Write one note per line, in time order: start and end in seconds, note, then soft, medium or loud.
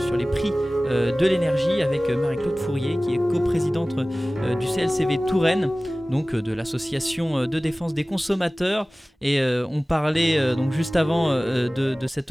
0.00 2.78 C#2 medium
0.00 2.58 G#2 medium
0.00 2.36 G3 medium
0.00 0.40 C4 medium
0.00 0.19 C#4 medium
0.00 0.22 F4 medium
0.00 3.88 F4 medium
0.20 0.62 C#4 medium
0.20 1.07 G#4 loud
0.41 0.83 C4 medium
0.63 1.03 C#4 soft
0.84 1.25 C4 medium
1.05 1.47 C#4 medium
1.05 1.94 C5 loud
1.26 1.69 C4 medium
1.49 1.92 C#4 medium
1.70 2.14 C4 medium
1.93 4.36 C#4 medium
1.93 2.39 A#4 loud
2.15 4.45 C4 medium
2.37 2.81 G3 medium
2.37 2.86 G#4 loud
2.59 3.05 G#2 soft
2.82 3.30 G3 medium
2.82 3.85 F4 loud
3.06 3.58 G#2 soft
3.32 3.85 G3 soft
3.59 4.13 G#2 soft
3.85 4.35 G3 soft
3.85 4.42 C4 medium
4.14 4.45 G#2 soft
4.35 8.25 A1 medium
4.35 8.26 G3 soft
4.35 8.27 B3 soft
4.35 8.28 C#4 soft
4.35 8.29 E4 soft
4.41 5.89 F#4 loud
5.88 8.72 E4 medium
10.13 12.08 G#1 soft
10.13 11.03 D#4 medium
10.36 10.78 C4 soft
10.57 11.45 D#4 soft
10.79 11.23 C4 soft
11.01 12.08 G#3 soft
11.01 11.41 F4 medium
11.24 11.66 C4 soft
11.42 11.56 G4 medium
11.46 12.08 D#4 soft
11.54 11.67 G#4 medium
11.65 12.08 C4 soft
11.65 11.76 A#4 medium
11.74 11.83 C5 medium
11.81 11.89 C#5 medium
11.87 12.08 A#3 soft
11.87 11.96 D#5 medium
11.94 12.04 C#5 medium
12.03 12.08 C5 medium